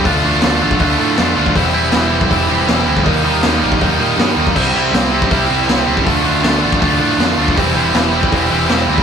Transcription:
<<
  \new Staff \with { instrumentName = "Distorted electric guitar" } { \time 4/4 \key c \major \tempo 4 = 160 <d a d' f'>8 <d a d' f'>8 <d a d' f'>8 <d a d' f'>8 <d a d' f'>8 <d a d' f'>8 <d a d' f'>8 <d a d' f'>8 | <e g c' e'>8 <e g c' e'>8 <e g c' e'>8 <e g c' e'>8 <e g c' e'>8 <e g c' e'>8 <e g c' e'>8 <e g c' e'>8 | <ees g bes ees'>8 <ees g bes ees'>8 <ees g bes ees'>8 <ees g bes ees'>8 <ees g bes ees'>8 <ees g bes ees'>8 <ees g bes ees'>8 <ees g bes ees'>8 | <c g c' e'>8 <c g c' e'>8 <c g c' e'>8 <c g c' e'>8 <c g c' e'>8 <c g c' e'>8 <c g c' e'>8 <c g c' e'>8 |
<d a d' f'>8 <d a d' f'>8 <d a d' f'>8 <d a d' f'>8 <d a d' f'>8 <d a d' f'>8 <d a d' f'>8 <d a d' f'>8 | <e g c' e'>8 <e g c' e'>8 <e g c' e'>8 <e g c' e'>8 <e g c' e'>8 <e g c' e'>8 <e g c' e'>8 <e g c' e'>8 | }
  \new Staff \with { instrumentName = "Distorted electric guitar" } { \time 4/4 \key c \major <d a d' f'>8 <d a d' f'>8 <d a d' f'>8 <d a d' f'>8 <d a d' f'>8 <d a d' f'>8 <d a d' f'>8 <d a d' f'>8 | <e g c' e'>8 <e g c' e'>8 <e g c' e'>8 <e g c' e'>8 <e g c' e'>8 <e g c' e'>8 <e g c' e'>8 <e g c' e'>8 | <ees g bes ees'>8 <ees g bes ees'>8 <ees g bes ees'>8 <ees g bes ees'>8 <ees g bes ees'>8 <ees g bes ees'>8 <ees g bes ees'>8 <ees g bes ees'>8 | <c g c' e'>8 <c g c' e'>8 <c g c' e'>8 <c g c' e'>8 <c g c' e'>8 <c g c' e'>8 <c g c' e'>8 <c g c' e'>8 |
<d a d' f'>8 <d a d' f'>8 <d a d' f'>8 <d a d' f'>8 <d a d' f'>8 <d a d' f'>8 <d a d' f'>8 <d a d' f'>8 | <e g c' e'>8 <e g c' e'>8 <e g c' e'>8 <e g c' e'>8 <e g c' e'>8 <e g c' e'>8 <e g c' e'>8 <e g c' e'>8 | }
  \new Staff \with { instrumentName = "Picked electric bass" } { \clef bass \time 4/4 \key c \major d,8 d,8 d,8 a,,8 d,8 a,8 f,8 d,8 | e,,8 e,,8 e,,4 e,,8 e,,8 e,,8 d,8 | ees,8 ees,8 ees,8 bes,,8 ees,8 bes,8 g,8 ees,8 | c,8 c,8 c,4 c,8 c,8 c,8 des,8 |
d,8 d,8 d,8 a,,8 d,8 a,8 f,8 d,8 | e,,8 e,,8 e,,4 e,,8 e,,8 e,,8 d,8 | }
  \new DrumStaff \with { instrumentName = "Drums" } \drummode { \time 4/4 <hho bd>4 <hho sn>8. bd16 <hho bd>4 <hho sn>8. bd16 | <hho bd>4 <hho sn>8. bd16 <hho bd>4 <hho sn>8. bd16 | <hho bd>4 <hho sn>8. bd16 <hho bd>4 <hho sn>8. bd16 | <cymc bd>4 <hho sn>8. bd16 <hho bd>4 <hho sn>8. bd16 |
<hho bd>4 <hho sn>8. bd16 <hho bd>4 <hho sn>8. bd16 | <hho bd>4 <hho sn>8. bd16 <hho bd>4 <hho sn>8. bd16 | }
>>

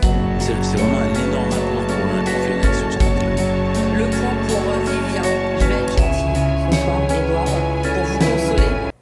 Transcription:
<<
  \new Staff \with { instrumentName = "String section" } { \time 4/4 \key fis \minor \tempo 4 = 81 << { <fis' a''>1~ | <fis' a''>1 | <e' gis''>1 | } \\ { cis''1~ | cis''1~ | cis''1 | } >> }
  \new Staff \with { instrumentName = "Vibraphone" } { \time 4/4 \key fis \minor fis''4 cis''8 b'4 a'8 b'8 a'8 | cis''8 cis''4 a'4 r8 cis''8 b'8 | e''4 cis''8 b'4 a'8 b'8 a'8 | }
  \new Staff \with { instrumentName = "Clean electric guitar" } { \time 4/4 \key fis \minor fis8 fis8 a8 cis'8 fis8 cis'8 fis'8 cis'8 | fis8 fis8 a8 cis'8 fis8 cis'8 fis'8 cis'8 | cis8 cis4 cis'8 cis8 cis'8 e'8 cis'8 | }
  \new Staff \with { instrumentName = "Fingered electric bass" } { \clef bass \time 4/4 \key fis \minor fis,,1 | fis,,1 | cis,1 | }
  \new DrumStaff \with { instrumentName = "Drums" } \drummode { \time 4/4 <hh bd>8 hh8 hh8 hh8 hh8 hh8 hh8 <hh bd>8 | <hh bd>8 hh8 hh8 hh8 hh8 hh8 hh8 <hh bd>8 | <hh bd>8 hh8 <hh sn>8 hh8 hh8 hh8 <hh sn>8 <hh bd>8 | }
>>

